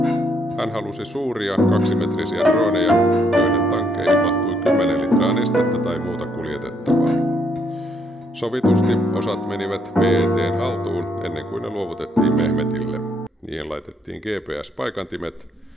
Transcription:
0.00 0.45 C#3 medium
0.00 0.45 E3 medium
0.00 0.46 B3 medium
0.00 1.09 B4 medium
1.58 2.86 G#2 medium
1.58 2.86 F#3 soft
1.58 2.87 B3 medium
2.40 2.45 D5 medium
2.45 2.88 D#4 medium
2.45 2.87 D#5 loud
2.89 5.06 G2 medium
2.89 5.07 F3 medium
2.89 5.07 A#3 medium
2.89 3.32 F4 medium
2.89 3.35 F5 loud
3.33 4.04 D4 medium
3.33 4.05 D5 loud
4.07 4.63 D4 medium
4.07 4.62 D5 medium
4.66 5.52 C#4 medium
4.66 5.57 C#5 medium
5.11 6.84 B2 medium
5.11 6.84 A3 soft
5.11 6.84 D4 medium
5.55 6.87 B3 medium
5.55 8.16 B4 medium
6.87 7.51 C#3 medium
6.87 7.51 E3 medium
6.87 7.52 B3 medium
8.63 9.28 G#2 medium
8.63 9.28 F#3 soft
8.63 9.28 B3 medium
9.96 12.13 G2 medium
9.96 12.13 F3 medium
9.96 12.13 A#3 medium
12.16 13.27 B2 medium
12.16 13.27 A3 medium
12.16 13.27 D4 medium

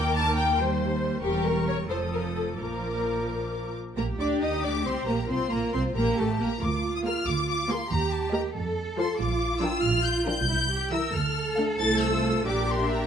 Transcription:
0.00 1.20 D#2 medium
0.00 0.56 D#3 medium
0.00 0.56 A#4 medium
0.00 0.14 G5 medium
0.00 0.58 D6 medium
0.15 0.36 A5 medium
0.36 0.57 G5 medium
0.58 1.22 G3 medium
0.58 1.23 C5 medium
0.58 1.23 C6 medium
1.22 1.86 E1 medium
1.22 1.86 E2 medium
1.22 1.86 G3 medium
1.22 1.43 G4 medium
1.22 1.86 A#4 medium
1.22 1.86 C#6 medium
1.45 1.67 A#4 medium
1.67 1.75 C#5 medium
1.89 2.58 F1 medium
1.89 2.59 F2 soft
1.89 2.58 F3 soft
1.89 2.57 A4 soft
1.89 1.98 C5 medium
1.89 2.58 D#6 soft
2.12 2.20 A#4 medium
2.36 2.44 A4 medium
2.58 3.76 A#1 medium
2.58 3.77 A#2 soft
2.58 3.74 F3 soft
2.58 3.77 A#4 soft
2.58 3.73 A#4 medium
2.58 3.75 D6 soft
3.97 4.18 A#1 medium
3.97 4.05 A#3 medium
3.97 5.26 G4 medium
3.97 4.05 A#4 medium
3.97 4.05 A#5 medium
4.19 4.41 D2 soft
4.19 4.41 D4 medium
4.19 4.41 D5 medium
4.19 4.28 D6 medium
4.41 4.63 D#2 medium
4.41 4.64 D#4 medium
4.41 4.63 D#5 medium
4.41 4.64 D#6 medium
4.63 4.86 D2 medium
4.63 4.86 D4 medium
4.63 4.72 D5 medium
4.63 4.86 D6 medium
4.86 5.08 C2 medium
4.86 5.08 C4 medium
4.86 5.08 C5 medium
4.86 5.08 C6 medium
5.07 5.29 A#1 medium
5.07 5.16 A#3 medium
5.07 5.30 A#4 medium
5.07 5.29 A#5 medium
5.29 5.38 C2 medium
5.29 5.51 C4 medium
5.29 5.96 F4 soft
5.29 5.52 C5 medium
5.29 5.52 C6 medium
5.52 5.60 A#1 medium
5.52 5.74 A#3 medium
5.52 5.74 A#4 medium
5.52 5.74 A#5 medium
5.73 5.96 C2 medium
5.73 5.82 C4 medium
5.73 5.96 C5 medium
5.73 5.81 C6 medium
5.96 6.18 A#1 medium
5.96 6.18 A#3 medium
5.96 6.60 G4 medium
5.96 6.17 A#4 medium
5.96 6.18 A#5 medium
6.17 6.26 A1 medium
6.17 6.40 A3 medium
6.17 6.25 A4 medium
6.17 6.39 A5 medium
6.39 6.48 A#1 medium
6.39 6.48 A#3 medium
6.39 6.61 A#4 medium
6.39 6.62 A#5 medium
6.61 7.13 D2 medium
6.61 7.88 F4 medium
6.61 6.94 D6 medium
6.95 6.99 D#6 medium
7.05 7.22 A#3 medium
7.05 7.22 G#4 medium
7.05 7.21 A#4 medium
7.05 7.21 F5 medium
7.05 7.26 F6 medium
7.27 7.78 D2 medium
7.27 7.48 D6 loud
7.49 7.70 D6 medium
7.70 7.86 A#3 medium
7.70 7.86 G#4 medium
7.70 7.86 A#4 medium
7.70 7.85 F5 medium
7.70 7.91 C6 medium
7.90 8.42 D#2 medium
7.90 8.54 G4 medium
7.90 8.12 A#5 medium
8.11 8.33 A5 medium
8.33 8.49 A#3 medium
8.33 8.49 G4 medium
8.33 8.49 A#4 medium
8.33 8.49 D#5 medium
8.33 8.41 A#5 medium
8.54 9.05 F2 medium
8.54 9.18 A4 medium
8.98 9.14 F3 medium
8.98 9.14 F4 medium
8.98 9.14 A4 medium
8.98 9.14 C5 medium
8.98 9.18 C6 medium
9.18 9.70 A#1 medium
9.18 10.49 F4 medium
9.18 9.61 D6 medium
9.62 9.78 F3 medium
9.62 9.78 D4 medium
9.62 9.78 A#4 medium
9.62 9.78 G5 medium
9.62 9.84 E6 medium
9.83 10.35 A#1 medium
9.83 10.05 F6 loud
10.05 10.26 G6 medium
10.26 10.43 F3 medium
10.26 10.43 D4 medium
10.26 10.43 A#4 medium
10.26 10.42 G5 medium
10.26 10.91 G6 medium
10.48 11.00 C2 medium
10.48 10.70 E4 medium
10.70 10.91 G4 medium
10.92 11.08 E3 medium
10.92 11.08 E4 medium
10.92 11.14 A#4 medium
10.92 11.08 A#4 medium
10.92 11.08 E5 medium
10.92 11.13 E6 medium
11.13 11.65 D2 medium
11.13 12.46 A4 medium
11.13 11.57 F6 medium
11.57 11.74 A3 medium
11.57 11.74 D4 medium
11.57 11.73 A4 medium
11.57 11.73 F5 medium
11.79 12.42 C2 medium
11.79 12.42 A3 medium
11.79 12.10 E4 medium
11.79 12.42 A4 medium
11.79 12.42 C5 medium
11.79 12.00 A6 loud
12.01 12.46 E6 medium
12.13 12.45 F4 medium
12.46 13.06 A#1 medium
12.46 13.06 D4 medium
12.46 13.06 G4 medium
12.46 13.06 A#4 medium
12.46 12.81 D5 medium
12.46 12.69 D6 medium
12.70 12.92 C6 medium
12.80 13.06 E5 medium
12.93 13.06 A#5 medium

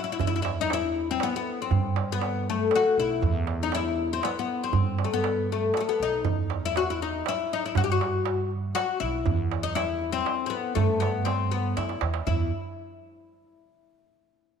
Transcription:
0.04 0.11 E4 medium
0.12 0.19 E4 medium
0.19 1.17 E2 loud
0.19 0.26 E4 medium
0.19 darbuka dum medium
0.27 0.34 E4 medium
0.36 0.41 E4 medium
0.42 0.49 E4 medium
0.42 darbuka tek medium
0.61 0.73 D#4 medium
0.70 1.10 E4 medium
0.70 darbuka tek medium
0.95 darbuka ka soft
1.11 1.23 C4 medium
1.20 1.35 B3 medium
1.20 darbuka tek medium
1.36 1.61 B3 medium
1.62 2.12 C4 medium
1.71 2.68 G2 medium
1.71 darbuka dum medium
1.96 darbuka tek medium
2.12 2.49 B3 medium
2.21 darbuka tek medium
2.46 2.74 A3 medium
2.46 darbuka ka soft
2.71 darbuka tek medium
2.75 2.99 F#4 medium
2.98 3.21 B1 medium
2.98 3.58 E4 medium
3.22 4.19 E2 loud
3.22 darbuka dum medium
3.47 darbuka tek medium
3.63 3.74 D#4 medium
3.72 4.13 E4 medium
3.72 darbuka tek medium
3.98 darbuka ka soft
4.13 4.24 C4 medium
4.23 4.37 B3 medium
4.23 darbuka tek medium
4.39 4.63 B3 medium
4.64 5.07 C4 medium
4.73 5.71 G2 medium
4.73 darbuka dum medium
4.99 darbuka tek medium
5.04 5.12 A3 medium
5.14 5.48 B3 medium
5.24 darbuka tek medium
5.49 5.77 A3 medium
5.49 darbuka ka soft
5.61 darbuka ka soft
5.74 5.80 B3 medium
5.74 darbuka tek medium
5.81 5.87 A3 medium
5.89 6.01 B3 medium
5.99 6.24 B1 medium
5.99 6.65 D#4 medium
5.99 darbuka ka soft
6.25 7.21 E2 loud
6.25 darbuka dum medium
6.50 darbuka tek medium
6.65 6.77 E4 medium
6.76 6.89 F#4 medium
6.76 darbuka tek medium
6.90 7.02 E4 medium
7.00 7.27 D#4 medium
7.00 darbuka ka soft
7.26 7.53 E4 medium
7.26 darbuka tek medium
7.53 7.65 D#4 medium
7.66 7.77 E4 medium
7.75 8.72 G2 medium
7.75 7.83 F#4 medium
7.75 darbuka dum medium
7.84 7.90 G4 medium
7.92 8.48 F#4 medium
8.01 darbuka tek medium
8.26 darbuka tek medium
8.51 darbuka ka soft
8.75 9.00 F#4 loud
8.75 darbuka tek medium
9.00 9.25 B1 medium
9.00 9.63 E4 medium
9.26 10.22 E2 loud
9.26 darbuka dum medium
9.52 darbuka tek medium
9.63 9.75 D#4 medium
9.75 10.12 E4 medium
9.75 darbuka tek medium
10.01 darbuka ka soft
10.12 10.45 C4 medium
10.26 darbuka tek medium
10.46 10.75 B3 medium
10.46 10.52 C4 medium
10.75 11.73 G2 loud
10.75 11.00 A3 medium
10.75 darbuka dum medium
11.00 11.27 B3 medium
11.00 darbuka tek medium
11.25 11.52 C4 medium
11.25 darbuka tek medium
11.51 11.77 B3 medium
11.77 11.99 F#2 medium
11.77 12.12 E4 medium
11.77 darbuka tek medium
11.89 darbuka ka medium
12.01 12.24 E2 medium
12.01 darbuka tek medium
12.14 darbuka ka medium
12.27 12.50 E2 medium
12.27 12.50 E4 medium
12.27 darbuka dum medium

